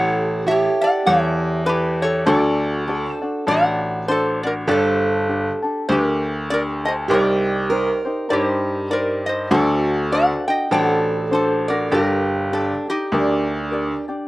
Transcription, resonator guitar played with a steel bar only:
0.00 0.44 C#5 medium
0.00 0.47 F#5 loud
0.48 0.82 C#5 medium
0.48 0.83 E5 medium
0.81 1.06 D5 medium
0.81 1.06 F#5 loud
1.07 1.64 C#5 medium
1.07 1.69 E5 medium
1.66 2.01 G4 medium
1.66 2.03 B4 medium
2.02 2.26 A4 medium
2.02 2.26 C#5 medium
2.26 3.44 A4 medium
2.26 3.11 D5 medium
3.11 3.50 C5 medium
3.48 4.05 D5 medium
3.48 4.10 F#5 loud
4.08 4.43 A4 medium
4.08 4.43 C5 medium
4.43 4.53 A#4 medium
4.43 4.50 D5 medium
4.69 5.86 A4 medium
4.69 5.85 C5 medium
5.89 6.46 G4 medium
5.89 6.51 A#4 medium
6.50 6.62 A#4 medium
6.50 6.60 D5 medium
6.85 6.94 C5 medium
6.85 6.92 D#5 medium
7.11 8.28 A#4 medium
7.11 8.34 D5 medium
8.30 8.88 G4 medium
8.30 8.92 C5 medium
8.91 9.24 A#4 medium
8.91 9.26 D5 medium
9.26 9.50 C5 medium
9.26 9.51 D#5 medium
9.51 10.08 A4 medium
9.51 10.13 D5 loud
10.12 10.46 D5 medium
10.12 10.44 F#5 medium
10.48 10.71 D#5 medium
10.48 10.72 G5 medium
10.72 11.29 D5 medium
10.72 11.28 F#5 medium
11.33 11.66 A4 medium
11.33 11.68 C5 medium
11.68 11.91 A#4 medium
11.68 11.93 D5 medium
11.92 12.49 G4 medium
11.92 12.53 A#4 medium
12.53 12.86 D4 medium
12.53 12.89 A4 medium
12.90 14.05 D#4 medium
12.90 14.05 G4 medium

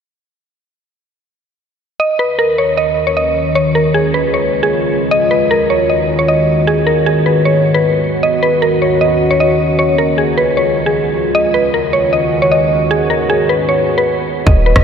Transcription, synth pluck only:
2.00 2.17 D#5 medium
2.19 2.36 B4 medium
2.39 2.56 A#4 medium
2.58 2.75 C#5 medium
2.77 3.05 D#5 medium
3.07 3.15 C#5 medium
3.17 3.53 D#5 medium
3.55 3.73 C#5 medium
3.75 3.92 A#4 medium
3.94 4.12 G#4 medium
4.14 4.31 B4 medium
4.34 4.61 C#5 medium
4.63 5.09 G#4 medium
5.11 5.29 D#5 loud
5.31 5.48 B4 medium
5.51 5.68 A#4 medium
5.70 5.87 C#5 medium
5.90 6.17 D#5 medium
6.19 6.27 C#5 medium
6.28 6.65 D#5 medium
6.67 6.84 G#4 medium
6.87 7.04 A#4 medium
7.06 7.23 G#4 medium
7.26 7.43 B4 medium
7.45 7.73 C#5 medium
7.74 8.20 B4 medium
8.23 8.40 D#5 medium
8.43 8.60 B4 medium
8.62 8.79 A#4 medium
8.82 8.99 C#5 medium
9.01 9.29 D#5 medium
9.31 9.39 C#5 medium
9.40 9.77 D#5 medium
9.79 9.96 C#5 medium
9.98 10.16 A#4 medium
10.18 10.35 G#4 medium
10.38 10.55 B4 medium
10.57 10.85 C#5 medium
10.86 11.32 G#4 medium
11.35 11.52 D#5 loud
11.54 11.71 B4 medium
11.74 11.91 A#4 medium
11.93 12.10 C#5 medium
12.13 12.40 D#5 medium
12.42 12.51 C#5 medium
12.52 12.88 D#5 medium
12.91 13.08 G#4 medium
13.10 13.27 A#4 medium
13.30 13.47 G#4 medium
13.49 13.66 B4 medium
13.69 13.96 C#5 medium
13.98 14.44 B4 medium
14.46 14.64 D#5 medium
14.66 14.83 B4 medium

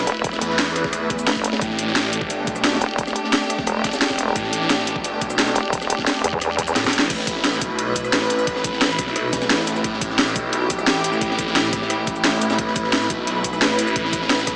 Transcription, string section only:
0.00 7.06 A3 medium
0.00 1.58 E4 medium
0.00 1.59 B4 medium
1.61 7.06 D4 medium
1.61 7.08 G4 medium
7.10 14.55 A3 medium
7.10 14.55 E4 medium
7.10 9.83 B4 medium
9.84 12.58 G4 medium
12.59 14.55 B4 medium

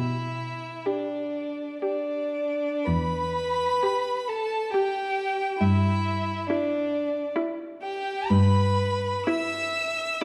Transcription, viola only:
0.86 1.59 G4 soft
1.82 2.62 G4 soft
3.83 4.51 G4 medium
4.74 5.40 G4 medium
6.50 7.17 E4 medium
7.36 8.06 E4 medium
9.27 9.99 E4 medium

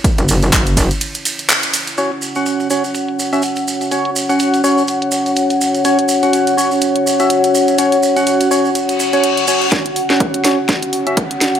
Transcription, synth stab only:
1.98 2.11 C#4 medium
1.98 2.11 F#4 medium
1.98 2.11 C#5 loud
2.36 2.68 C#4 medium
2.36 2.68 F#4 medium
2.36 2.68 F#5 medium
2.70 2.83 C#4 medium
2.70 2.83 F#4 medium
2.70 2.83 C#5 medium
3.33 3.42 C#4 medium
3.33 3.42 F#4 medium
3.33 3.42 E5 medium
3.91 4.10 C#4 medium
3.91 4.10 F#4 medium
3.91 4.10 C#5 medium
4.29 4.61 C#4 medium
4.29 4.61 F#4 medium
4.29 4.61 F#5 medium
4.64 4.83 C#4 medium
4.64 4.83 F#4 medium
4.64 4.83 C#5 loud
5.85 5.98 C#4 medium
5.85 5.98 F#4 medium
5.85 5.98 C#5 loud
6.23 6.55 C#4 medium
6.23 6.55 F#4 medium
6.23 6.55 F#5 medium
6.57 6.70 C#4 medium
6.57 6.70 F#4 medium
6.57 6.70 C#5 medium
7.20 7.29 C#4 medium
7.20 7.29 F#4 medium
7.20 7.29 E5 medium
7.78 7.97 C#4 medium
7.78 7.97 F#4 medium
7.78 7.97 C#5 medium
8.16 8.49 C#4 medium
8.16 8.49 F#4 medium
8.16 8.49 F#5 medium
8.51 8.70 C#4 medium
8.51 8.70 F#4 medium
8.51 8.70 C#5 loud
9.13 9.45 C#4 medium
9.13 9.45 F#4 medium
9.13 9.45 C#5 medium
9.48 9.67 C#4 medium
9.48 9.67 F#4 medium
9.48 9.67 C#5 medium
9.72 9.85 C#4 medium
9.72 9.85 F#4 medium
9.72 9.85 C#5 loud
10.10 10.42 C#4 medium
10.10 10.42 F#4 medium
10.10 10.42 F#5 medium
10.44 10.57 C#4 medium
10.44 10.57 F#4 medium
10.44 10.57 C#5 medium
11.07 11.16 C#4 medium
11.07 11.16 F#4 medium
11.07 11.16 E5 loud

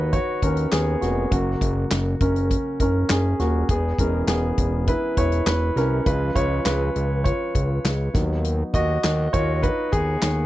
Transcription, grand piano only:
0.00 1.33 D#3 soft
0.00 1.32 F#3 soft
0.00 0.73 B3 soft
0.00 1.33 D#4 medium
0.00 0.14 F#4 medium
0.00 1.33 B4 medium
0.00 0.13 C#5 medium
0.00 1.34 D#5 medium
0.13 0.41 F#4 medium
0.13 0.40 C#5 medium
0.43 0.71 C#4 medium
0.43 0.73 A#4 medium
0.72 1.00 B3 medium
0.72 1.03 G#4 medium
1.01 1.30 A#3 soft
1.01 1.31 F#4 medium
1.31 3.65 C#3 soft
1.31 3.65 F#3 soft
1.31 1.87 A#3 medium
1.31 1.87 F#4 medium
2.21 2.77 C#4 medium
2.21 2.76 A#4 medium
2.81 2.89 C#4 medium
2.81 2.87 A#4 medium
3.11 3.39 C#4 medium
3.11 3.41 G#4 medium
3.40 3.68 A#3 soft
3.40 3.67 F#4 medium
3.70 3.98 B3 medium
3.70 4.00 G#4 medium
3.99 6.03 E3 soft
3.99 6.03 G#3 soft
3.99 4.28 B3 soft
3.99 4.27 C#4 medium
3.99 4.30 A#4 medium
4.28 4.84 B3 medium
4.28 4.89 G#4 medium
4.88 5.16 E4 medium
4.88 5.16 B4 medium
5.18 5.46 E4 medium
5.18 5.48 C#5 medium
5.46 5.75 E4 medium
5.46 5.77 B4 medium
5.77 6.05 C#4 medium
5.77 6.08 A#4 medium
6.06 6.46 F3 soft
6.06 6.46 G#3 soft
6.06 6.47 C#4 medium
6.06 6.35 F4 medium
6.06 6.37 B4 medium
6.36 6.64 F4 medium
6.36 6.67 C#5 medium
6.65 7.22 F4 medium
6.65 7.27 B4 medium
7.24 8.11 F4 medium
7.24 8.10 C#5 medium
8.13 8.99 F#3 soft
8.13 9.00 B3 soft
8.13 9.00 D#4 medium
8.74 9.30 F#4 medium
8.74 9.30 D#5 medium
9.33 9.62 F4 medium
9.33 9.64 C#5 medium
9.63 9.91 D#4 medium
9.63 9.91 B4 medium
9.92 10.46 B3 medium
9.92 10.46 G#4 loud

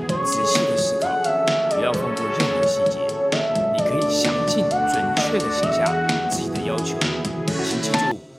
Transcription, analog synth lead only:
0.09 0.98 C#5 loud
1.01 1.26 F#5 loud
1.25 1.70 E5 loud
1.71 1.81 D5 medium
1.94 3.34 C#5 loud
3.32 3.78 E5 loud
3.78 4.21 D5 loud
4.25 4.68 D5 medium
4.71 5.18 F#5 loud
5.17 5.39 D5 medium
5.40 5.65 D5 medium
5.63 5.86 E5 loud
5.86 6.29 F#5 medium
7.94 8.12 A5 loud

